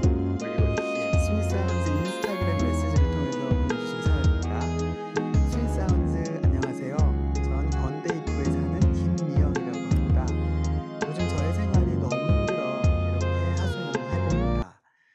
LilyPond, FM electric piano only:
\new Staff \with { instrumentName = "FM electric piano" } { \time 4/4 \key ges \lydian \tempo 4 = 82 <aes bes des' f' ges'>2.~ <aes bes des' f' ges'>8 <e gis b dis' ges' gis'>8~ | <e gis b dis' ges' gis'>2. <e gis b dis' gis'>4 | <ees ges aes des' f'>2.~ <ees ges aes des' f'>8 <ees ges aes des' f'>8 | <ees f aes c' f'>1 |
<des aes bes f' ges'>2.~ <des aes bes f' ges'>8 <d f aes bes f'>8 | }